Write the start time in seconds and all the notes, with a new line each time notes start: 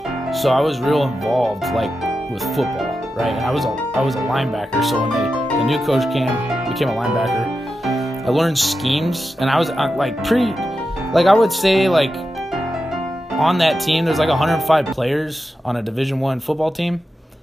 0.05 F1 F2 F4 F5
0.26 E4 E5
0.44 F3 A3 C4 F4 F5
0.82 C2 C3 A4 F5 A5
1.21 F3 A3 C4 G4 G5
1.44 A4 A5
1.62 F1 F2 F4 F5
1.83 A4 A5
2.01 F3 A3 D#4 G4 G5
2.40 C2 C3 A4 A5
2.62 G4 G5
2.79 F3 A3 D#4 F4 F5
3.02 A4 A5
3.19 F1 F2 A4 A5
3.40 G4 G5
3.56 F3 A3 D#4 A4 A5
3.78 A#4 A#5
3.94 C2 C3 A4 A5
4.16 A4 A5
4.34 F3 A3 D#4
4.73 A#2 D4 A#4 A#5
4.94 C5 C6
5.11 C3 E4 D5 D6
5.33 C5 C6
5.50 D3 F4 A#4 A#5
5.72 A4 A5
5.90 C3 E4
6.27 B1 B2 G#4 G#5
6.50 F4 F5
6.65 F3 D4 F4 F5
6.87 G4 G5
7.04 B1 B2 B4 B5
7.27 G4 G5
7.45 F3 D4
7.67 G#4 G#5
7.83 C2 C3 G4 E5 G5
8.24 E3 G3 C4
8.61 G1 G2
9.00 E3 G3 C4
9.39 C2 C3
9.60 F4 F5
9.78 E3 G3 C4 E4 E5
10.00 D4 D5
10.17 G1 G2 E4 E5
10.40 F4 F5
10.56 E3 G3 C4 G4 G5
10.78 A#4 A#5
10.96 F1 F2 A4 A5
11.17 C5 C6
11.35 F3 C4 A#4 A#5
11.58 A4 A5
11.74 C2 C3 G4 G5
11.96 F4 F5
12.13 F3 C4
12.35 G4 G5
12.52 F1 F2 F4 F5
12.74 E4 E5
12.91 F3 C4 F4 F5
13.30 C2 C3 A4 F5 A5
13.70 F3 C4 G4 G5
13.93 A4 A5
14.09 F1 F2 F4 F5
14.31 A4 A5
14.47 F3 A3 D#4 G4 G5
14.86 C2 C3 A4 A5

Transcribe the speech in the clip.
So I was real involved like with football, right? And I was a I was a linebacker. So when they the new coach came, became a linebacker, I learned schemes and I was uh, like pretty like I would say like on that team there's like 105 players on a division 1 football team.